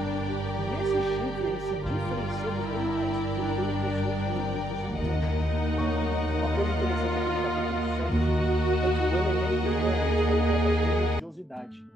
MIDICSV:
0, 0, Header, 1, 9, 480
1, 0, Start_track
1, 0, Tempo, 779221
1, 1154, Time_signature, 4, 2, 24, 8
1, 6896, End_track
2, 0, Start_track
2, 0, Title_t, "Felt piano"
2, 0, Program_c, 0, 0
2, 0, Control_c, 0, 64, 127
2, 0, Note_on_c, 0, 74, 20
2, 0, Note_on_c, 0, 86, 23
2, 882, Note_off_c, 0, 74, 0
2, 882, Note_off_c, 0, 86, 0
2, 3086, Control_c, 0, 64, 0
2, 3200, Control_c, 0, 64, 127
2, 3561, Note_on_c, 0, 73, 25
2, 3561, Note_on_c, 0, 85, 34
2, 4973, Note_off_c, 0, 73, 0
2, 4973, Note_off_c, 0, 85, 0
2, 6896, End_track
3, 0, Start_track
3, 0, Title_t, "Violin section"
3, 0, Program_c, 1, 48
3, 0, Note_on_c, 1, 79, 27
3, 1130, Note_off_c, 1, 79, 0
3, 1152, Note_on_c, 1, 79, 30
3, 3048, Note_off_c, 1, 79, 0
3, 3070, Note_on_c, 1, 78, 33
3, 4984, Note_off_c, 1, 78, 0
3, 4992, Note_on_c, 1, 78, 38
3, 6888, Note_off_c, 1, 78, 0
3, 6896, End_track
4, 0, Start_track
4, 0, Title_t, "Violin section"
4, 0, Program_c, 2, 48
4, 0, Note_on_c, 2, 70, 30
4, 0, Note_on_c, 2, 74, 29
4, 1128, Note_off_c, 2, 70, 0
4, 1130, Note_off_c, 2, 74, 0
4, 1155, Note_on_c, 2, 70, 35
4, 1156, Note_on_c, 2, 74, 33
4, 3050, Note_off_c, 2, 70, 0
4, 3050, Note_off_c, 2, 74, 0
4, 3067, Note_on_c, 2, 70, 33
4, 3068, Note_on_c, 2, 75, 36
4, 4966, Note_off_c, 2, 70, 0
4, 4966, Note_off_c, 2, 75, 0
4, 4991, Note_on_c, 2, 75, 41
4, 4993, Note_on_c, 2, 70, 44
4, 6888, Note_off_c, 2, 70, 0
4, 6888, Note_off_c, 2, 75, 0
4, 6896, End_track
5, 0, Start_track
5, 0, Title_t, "Viola section"
5, 0, Program_c, 3, 48
5, 0, Note_on_c, 3, 62, 45
5, 167, Note_off_c, 3, 62, 0
5, 187, Note_on_c, 3, 67, 47
5, 1149, Note_on_c, 3, 65, 40
5, 1150, Note_off_c, 3, 67, 0
5, 1622, Note_off_c, 3, 65, 0
5, 1635, Note_on_c, 3, 64, 42
5, 2105, Note_off_c, 3, 64, 0
5, 2118, Note_on_c, 3, 62, 41
5, 2836, Note_off_c, 3, 62, 0
5, 3313, Note_on_c, 3, 63, 43
5, 4008, Note_off_c, 3, 63, 0
5, 4027, Note_on_c, 3, 65, 60
5, 4989, Note_on_c, 3, 66, 64
5, 4990, Note_off_c, 3, 65, 0
5, 5951, Note_off_c, 3, 66, 0
5, 5953, Note_on_c, 3, 68, 63
5, 6417, Note_off_c, 3, 68, 0
5, 6424, Note_on_c, 3, 68, 66
5, 6896, Note_off_c, 3, 68, 0
5, 6896, End_track
6, 0, Start_track
6, 0, Title_t, "Cello section"
6, 0, Program_c, 4, 48
6, 0, Note_on_c, 4, 43, 29
6, 1128, Note_off_c, 4, 43, 0
6, 1152, Note_on_c, 4, 43, 36
6, 3048, Note_off_c, 4, 43, 0
6, 3072, Note_on_c, 4, 39, 36
6, 4968, Note_off_c, 4, 39, 0
6, 4993, Note_on_c, 4, 39, 44
6, 6889, Note_off_c, 4, 39, 0
6, 6896, End_track
7, 0, Start_track
7, 0, Title_t, "Double bass section"
7, 0, Program_c, 5, 48
7, 1155, Note_on_c, 5, 31, 32
7, 1610, Note_off_c, 5, 31, 0
7, 3075, Note_on_c, 5, 39, 36
7, 3529, Note_off_c, 5, 39, 0
7, 4994, Note_on_c, 5, 39, 43
7, 5449, Note_off_c, 5, 39, 0
7, 6896, End_track
8, 0, Start_track
8, 0, Title_t, "Sub bass"
8, 0, Program_c, 6, 38
8, 0, Note_on_c, 6, 31, 53
8, 1129, Note_off_c, 6, 31, 0
8, 1147, Note_on_c, 6, 31, 52
8, 3067, Note_on_c, 6, 39, 55
8, 3077, Note_off_c, 6, 31, 0
8, 4991, Note_off_c, 6, 39, 0
8, 4999, Note_on_c, 6, 39, 58
8, 6896, Note_off_c, 6, 39, 0
8, 6896, End_track
9, 0, Start_track
9, 0, Title_t, "Impact"
9, 0, Program_c, 7, 103
9, 0, Note_on_c, 7, 60, 28
9, 1153, Note_off_c, 7, 60, 0
9, 6896, End_track
0, 0, End_of_file